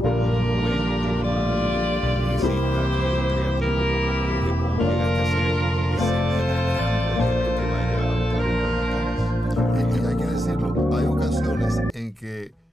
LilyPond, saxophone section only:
\new Staff \with { instrumentName = "Saxophone section" } { \time 6/8 \key bes \major \tempo 4. = 50 << { bes'4. d''4. | c''4. bes'4 r8 | bes'4. d''8 c''8 d''8 | c''8 bes'8 a'8 bes'4 r8 |
r2. | } \\ { <d' g'>4. <f' g'>4. | <e' g'>4. <e' g'>4. | <d' f'>4. <f' a'>4. | <f' a'>4. <d' f'>4. |
r2. | } >> }